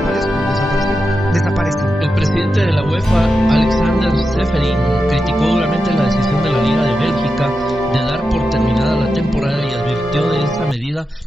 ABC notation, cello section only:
X:1
M:6/8
L:1/16
Q:3/8=46
K:C
V:1 name="Cello section" clef=bass
G,,12 | A,4 G, E, F,4 A,2 | G,4 A,2 B,6 | A,4 G, E, F,4 ^G,2 |]